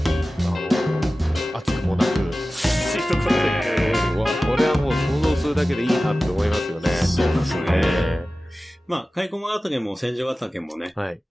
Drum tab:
CC |----------------|----------------|----------------|x---------------|
HH |xxx-x-xxx-x-x-o-|xxx-x-xxx-x-x-o-|xxx-x-xxx-x-----|----------------|
SD |-o--o--o--o-o---|-o--o--o----o-o-|-o--o--o--o-o---|----------------|
T1 |----------------|----------------|-------------o--|----------------|
T2 |----------------|----------------|--------------o-|----------------|
FT |----------------|----------------|---------------o|----------------|
BD |o-----o---o--o--|o--o---o---o-o--|o-----o---oo----|o---------------|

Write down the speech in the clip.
あの、暑くもなく、涼しいところで、ええうわこれはもう想像するだけでいいなって思いますよね。そうですね。えまあ、海駒ヶ岳も戦場ヶ岳もね、はい。